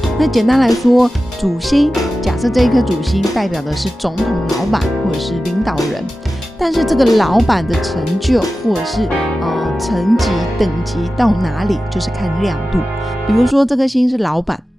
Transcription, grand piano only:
\new Staff \with { instrumentName = "Grand piano" } { \time 4/4 \key aes \major \tempo 4 = 93 << { r2 <bes' ees''>8 <g' c''>16 <ees' aes'>8 r8. | r1 | r1 | r4. ees''16 f''16 f''8 g''16 aes''16 bes''8 r8 |
r1 | } \\ { <f bes c' ees' aes'>4. r4. <fis b d' fes' a'>4 | <ees f bes des' ees' aes'>4. r4 <f bes des' ees' g'>4 <g bes c' e' g'>8~ | <g bes c' e' g'>4 r4. <g bes c' e' g'>4 r8 | <f aes c' ees' g'>4. r8 <f bes des' ees' g'>8 <f bes des' ees' ges' g'>4 <f bes c' ees' aes'>8~ |
<f bes c' ees' aes'>1 | } >> }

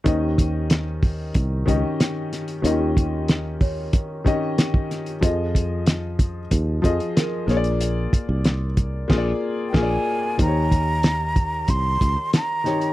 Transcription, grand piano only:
\new Staff \with { instrumentName = "Grand piano" } { \time 4/4 \key ees \mixolydian \tempo 4 = 93 <ees des' g' ees''>2 r8 <ees des' g' ees''>4. | <ees des' f' g' ees''>2 r8 <ees des' g' ees''>4. | <f f' aes' ees''>2 r8 <f f' aes' ees''>4 <bes f' aes' des'' d''>8~ | <bes f' aes' des'' d''>4. r8 <bes f' aes' d''>8 r8 <bes f' aes' d''>8 r8 |
<ees ees' g' c'' des''>2 r4. <ees ees' g' des''>8 | }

